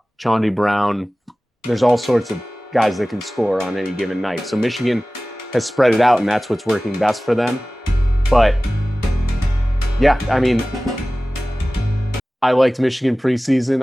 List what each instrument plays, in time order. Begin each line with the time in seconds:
1.64 ride
1.89 ride
2.03 hi-hat pedal, ride
2.29 ride
2.82 cross-stick, hi-hat pedal, ride
3.21 ride
3.60 hi-hat pedal, ride
3.86 ride
3.99 ride
4.37 cross-stick, hi-hat pedal, ride
4.63 ride
4.76 ride
5.15 hi-hat pedal, ride
5.39 ride
5.53 ride
5.92 cross-stick, hi-hat pedal, ride
6.17 ride
6.31 ride
6.69 hi-hat pedal, ride
6.94 ride
7.08 ride
7.47 cross-stick, hi-hat pedal, ride
7.86 upright bass F1, ride
8.25 hi-hat pedal, ride
8.64 upright bass G#1, ride
9.03 upright bass E1, cross-stick, hi-hat pedal, ride
9.28 ride
9.41 upright bass F1, ride
9.81 hi-hat pedal, ride
10.20 upright bass G#1, ride
10.45 ride
10.59 cross-stick, hi-hat pedal, ride
10.73 snare
10.85 muted upright bass stroke, snare
10.98 upright bass F1, ride
11.35 hi-hat pedal, ride
11.60 kick, ride
11.74 upright bass G#1, ride
12.14 cross-stick, hi-hat pedal, ride